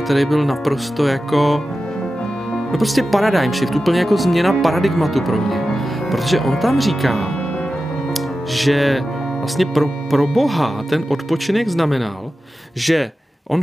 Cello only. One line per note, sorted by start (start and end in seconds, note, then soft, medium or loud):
0.00 0.42 C#4 medium
0.67 1.03 A#2 medium
1.08 1.12 F3 soft
1.19 1.45 C#3 medium
1.44 1.70 D#3 medium
1.69 1.93 F3 medium
1.94 2.02 F#3 medium
2.19 2.43 G#3 medium
2.44 2.68 A#3 medium
2.68 3.05 C#3 medium
3.08 3.18 G#3 medium
3.19 3.45 F3 medium
3.44 3.67 F#3 medium
3.68 3.76 G#3 medium
3.93 4.01 A#3 medium
4.18 4.26 C4 medium
4.43 4.67 C#4 medium
4.68 5.09 D#3 medium
5.07 5.21 A#3 medium
5.19 5.46 F#3 medium
5.44 5.70 G#3 medium
5.68 6.05 C3 medium
6.07 6.12 F#3 medium
6.19 6.45 D#3 medium
6.43 6.69 F3 medium
6.68 7.08 C#3 medium
7.07 7.20 G#3 medium
7.19 7.58 F#3 medium
7.58 7.70 F3 medium
7.70 7.98 D#3 medium
7.97 8.27 C#3 medium
8.25 8.84 C3 medium
8.85 11.97 C#3 medium